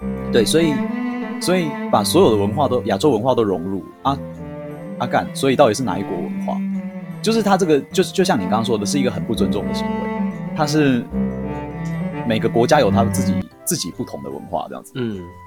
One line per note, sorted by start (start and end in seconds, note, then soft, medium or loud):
0.00 0.28 C2 medium
0.27 0.58 G3 medium
0.56 0.88 A3 medium
0.88 1.21 B3 medium
1.22 1.31 A3 medium
1.31 1.40 B3 medium
1.41 1.50 A3 medium
1.49 1.58 B3 medium
1.59 1.91 A3 medium
1.91 2.91 G2 medium
1.91 2.93 G3 medium
4.04 4.35 E2 medium
4.36 4.67 D3 medium
4.69 4.83 E3 soft
4.86 4.99 G3 medium
4.96 5.27 F#3 medium
5.26 5.57 E3 medium
5.58 5.73 F#3 medium
5.73 5.78 E3 medium
5.85 6.14 D3 medium
6.15 6.73 G3 medium
6.75 7.03 F#3 medium
7.02 7.31 E3 medium
7.33 7.46 D3 medium
7.48 7.61 E3 medium
7.62 7.70 D#3 medium
7.91 7.99 E3 medium
8.19 8.32 F#3 medium
8.35 8.47 A3 medium
8.48 8.76 G3 medium
8.78 8.91 F#3 medium
8.91 9.04 G3 medium
9.07 9.20 E3 medium
9.22 9.34 F#3 medium
9.35 9.62 C2 medium
9.62 10.17 A3 medium
10.17 10.31 G3 medium
10.32 10.46 E3 medium
10.46 10.61 F#3 medium
10.61 10.76 D3 medium
10.77 10.85 E3 medium
11.11 11.40 C2 medium
11.41 11.69 D3 medium
11.71 11.98 E3 medium
12.00 12.13 F#3 medium
12.13 12.26 D3 medium
12.25 12.81 E3 medium
12.85 13.12 G2 medium
13.11 13.40 F#3 medium